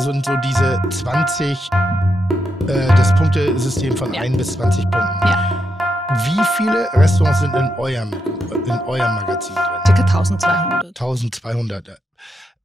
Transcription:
0.27 tabla na medium
0.55 tabla na medium
0.55 tabla ge medium
0.84 tabla te medium
1.14 tabla na medium
1.72 tabla na medium
1.72 tabla ge medium
2.02 tabla ge medium
2.31 tabla te medium
2.46 tabla te medium
2.61 tabla ke medium
2.75 tabla te medium
2.89 tabla na medium
2.89 tabla ge medium
3.48 tabla te medium
3.62 tabla te medium
3.77 tabla ke medium
3.91 tabla te medium
4.06 tabla te medium
4.20 tabla te medium
4.34 tabla ke medium
4.48 tabla te medium
4.63 tabla tin medium
4.63 tabla ge medium
4.93 tabla na medium
5.22 tabla na medium
5.22 tabla ge medium
5.51 tabla te medium
5.80 tabla na medium
6.09 tabla na medium
6.38 tabla na medium
6.68 tabla na medium
6.96 tabla tin medium
6.96 tabla ge medium
7.25 tabla na medium
7.54 tabla tin medium
8.13 tabla te medium
8.26 tabla te medium
8.41 tabla ke medium
8.55 tabla te medium
8.70 tabla tin medium
9.00 tabla na medium
9.28 tabla tin medium
9.56 tabla na medium
9.85 tabla na medium
9.85 tabla ge medium
10.14 tabla te medium
10.43 tabla na medium
10.71 tabla na medium

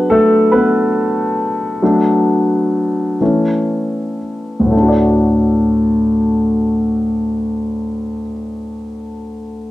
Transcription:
0.00 0.48 F#3 soft
0.00 0.53 B3 medium
0.00 0.48 D4 soft
0.00 0.48 G#4 soft
0.00 0.12 B4 medium
0.10 0.50 A3 medium
0.10 0.53 A4 medium
0.52 4.17 B3 medium
0.52 4.17 B4 medium
1.82 3.17 F#3 soft
1.82 3.17 A3 soft
1.82 3.18 D4 soft
3.21 4.69 E3 soft
3.21 4.69 A3 soft
3.21 4.70 C#4 soft
4.60 8.02 D2 soft
4.65 8.08 A2 soft
4.71 8.13 A3 soft
4.77 8.19 D4 soft
4.83 8.25 F#4 soft
4.88 8.31 D5 soft

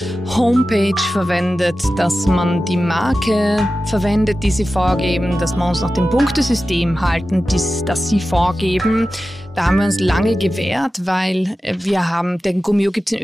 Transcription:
0.00 1.79 F#2 medium
0.00 2.21 A3 medium
0.00 2.22 C#4 soft
0.00 2.23 E4 soft
0.00 2.24 G#4 medium
0.00 0.58 F#6 medium
0.09 closed hi-hat soft
0.53 0.88 E6 medium
0.53 closed hi-hat medium
0.93 0.98 D6 medium
0.93 closed hi-hat medium
0.97 1.87 C#6 medium
0.97 finger snap medium
1.39 closed hi-hat soft
1.83 2.23 G2 medium
1.83 2.28 B5 medium
1.83 kick medium
1.83 closed hi-hat medium
2.23 4.81 A3 medium
2.23 4.83 C#4 soft
2.23 kick medium
2.23 closed hi-hat medium
2.27 3.53 F#2 medium
2.27 4.84 E4 medium
2.27 2.35 G4 soft
2.27 3.17 A5 medium
2.37 4.88 G#3 medium
2.70 closed hi-hat soft
3.13 3.58 C#6 medium
3.13 kick medium
3.13 closed hi-hat medium
3.58 4.40 G#1 medium
3.58 4.51 A5 medium
3.58 finger snap loud
3.58 closed hi-hat medium
4.00 closed hi-hat medium
4.45 4.84 C2 medium
4.45 kick medium
4.45 closed hi-hat medium
4.85 7.07 B1 loud
4.85 7.43 C#4 medium
4.85 7.44 D4 medium
4.85 kick medium
4.85 closed hi-hat medium
4.89 7.45 E4 medium
4.89 7.46 A4 medium
5.31 5.53 F#4 medium
5.31 closed hi-hat soft
5.53 5.73 G#4 medium
5.74 5.94 A4 medium
5.74 closed hi-hat medium
5.97 6.17 B4 medium
6.18 6.40 G#4 medium
6.18 finger snap loud
6.18 closed hi-hat medium
6.40 7.44 F#4 medium
6.61 closed hi-hat soft
7.05 7.45 F2 medium
7.05 kick medium
7.05 closed hi-hat medium
7.46 8.80 E2 medium
7.46 10.03 B3 medium
7.46 10.05 D4 medium
7.46 kick medium
7.46 closed hi-hat medium
7.50 10.06 F#4 medium
7.50 10.07 G#4 medium
7.92 closed hi-hat soft
8.35 kick medium
8.35 closed hi-hat soft
8.79 9.62 F#1 medium
8.79 9.63 E6 medium
8.79 finger snap loud
8.79 closed hi-hat medium
9.21 closed hi-hat soft
9.65 10.05 G2 medium
9.65 10.75 A6 medium
9.65 kick medium
9.65 closed hi-hat medium
10.06 10.75 F#2 medium
10.06 10.75 A3 medium
10.06 10.75 C#4 soft
10.06 kick medium
10.06 closed hi-hat medium
10.11 10.75 E4 soft
10.11 10.75 G#4 medium
10.52 closed hi-hat soft

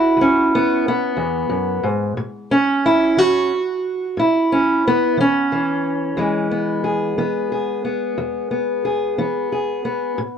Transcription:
0.00 0.86 E4 medium
0.00 0.53 F#4 medium
0.17 0.77 E2 medium
0.21 1.19 C#4 medium
0.55 0.86 B3 medium
0.88 1.86 B3 medium
1.17 1.49 E2 medium
1.49 1.83 F#2 medium
1.83 2.17 G#2 medium
2.17 2.77 A2 medium
2.51 3.51 C#4 loud
2.86 3.18 E4 medium
3.17 3.77 E3 medium
3.17 4.18 F#4 medium
4.17 4.77 A2 medium
4.17 5.19 E4 medium
4.52 4.85 C#4 medium
4.88 5.19 B3 medium
5.17 5.51 E3 medium
5.17 6.51 C#4 loud
5.52 6.17 E3 medium
6.17 6.77 E2 medium
6.17 7.17 E3 soft
6.17 10.19 G#3 soft
6.51 7.17 B3 soft
6.84 7.51 G#4 medium
7.18 7.78 E3 medium
7.18 7.83 B3 soft
7.52 8.84 G#4 soft
7.85 8.50 B3 soft
8.18 8.78 E2 medium
8.51 9.17 B3 soft
8.85 9.51 G#4 soft
9.18 9.78 E3 medium
9.18 9.84 B3 soft
9.52 10.15 G#4 soft
9.85 10.18 B3 medium
10.18 10.37 A2 medium

